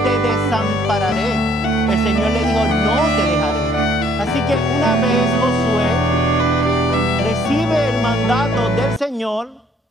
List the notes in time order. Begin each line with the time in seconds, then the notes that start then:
Already playing: G1 G2 D3 B3 D4 A4 D5
0.01 G4 B4
0.29 A4
0.55 G3 B4 C#5
0.82 G4 D5
1.09 D2 A3 E5
1.36 A2
1.62 A3 E4 F#5
1.88 A4 E5
2.15 B3 D5
2.42 E4 G5
2.69 D2 D4 F#5
2.96 A2 E5
3.22 E4 D5
3.49 A4
3.74 A3 D5 F#5
4.01 E4 E5
4.26 E1 E2 B3 G4 D5
4.53 B2 C#5
4.79 A3 E4
5.06 G4
5.32 B3 B4
5.58 E4
5.84 E2 D4
6.12 B2
6.37 E4 B4
6.64 G4 D5
6.90 G3 B4 E5
7.19 E4 D5
7.44 A1 A2 C#4 A4 C#5 E5
7.71 E3
7.97 A3 E4
8.24 A4
8.52 F#3 B4 C#5
8.79 E4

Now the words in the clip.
te desampararé. El Señor le dijo, no te dejaré. Así que una vez Josué recibe el mandato del Señor,